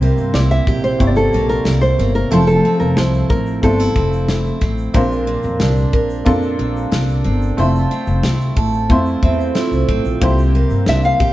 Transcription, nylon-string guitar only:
0.34 D5
0.51 E5
0.84 C5
1.16 A4
1.49 A#4
1.81 C5
2.15 A#4
2.31 A4
2.47 A4
2.80 A#4
2.97 C5
3.30 A#4
3.63 A4
10.89 E5
11.05 F5

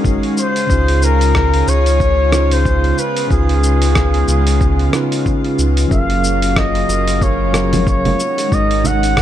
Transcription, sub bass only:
0.04 F#1
0.70 C#2
1.68 C#2
3.31 C#2
4.28 C#2
5.59 C#2
5.91 F#1
6.89 F#1
8.52 G#1

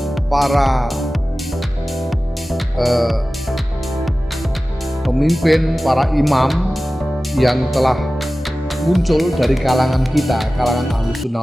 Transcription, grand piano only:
Already playing: D4 F#4 A4 C5 D5
0.17 D4 F#4 A4
0.66 D4 F#4 A4 C5 D5
0.90 D4 F#4 A4 C5 D5
1.15 E4 G4 E5
1.52 E4 G4 B4 D5 E5
1.76 E4 G4 B4 D5 E5
2.12 E4 B4
2.50 E4 G4 B4 D5 E5
2.74 E4 G4 B4 D5 G5
3.47 E4 G4 A4 C5 E5
3.71 E4 G4 A4 C5 E5
4.07 E4 G4 A4 C5 D5
4.45 E4 G4 A4 C5 E5
4.69 E4 G4 A4 C5 A5
5.05 E4 D5 E5
5.42 E4 G4 B4 D5 E5
5.67 E4 G4 B4 D5 E5
6.03 E4 G4 B4 D5
6.40 E4 G4 B4 D5 E5
6.64 D4 F#4 A4 C5 F#5
7.00 D4 F#4 A4 C5 D5
7.37 D4 F#4 A4 C5 D5
7.62 D4 F#4 A4 C5 D5
7.98 D4 F#4 A4 C5 D5
8.46 D4 F#4 A4 C5 D5
8.71 D4 F#4 A4 D5
8.95 E4 G4 B4 D5 E5
9.32 E4 G4 B4 D5 E5
9.57 E4 G4 B4 D5 E5
9.93 E4 G4 B4 D5 E5
10.30 E4 G4 B4 D5 E5
10.54 E4 G4 B4 D5 G5
10.90 E4 G4 A4 C5 E5

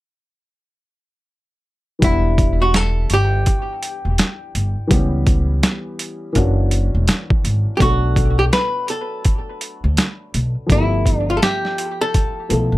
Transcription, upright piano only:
1.99 E3 G3 B3
2.03 D4 F#5
4.87 E3 G3 B3
4.92 C#4 G4
6.33 E3 A#3 C#4 D4
6.38 F#4
7.77 F#3 A3 B3 D4
7.83 A4
10.67 F3 A3 A#3
10.71 E4 G4
10.76 B3
12.49 F3 A3 B3 E4 A4

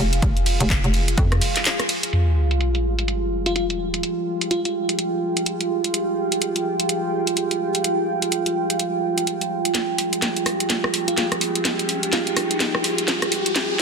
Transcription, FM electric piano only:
3.46 F4
3.56 F4
4.51 F4
4.65 F4
11.08 F4
11.17 F4
12.13 F4
12.27 F4

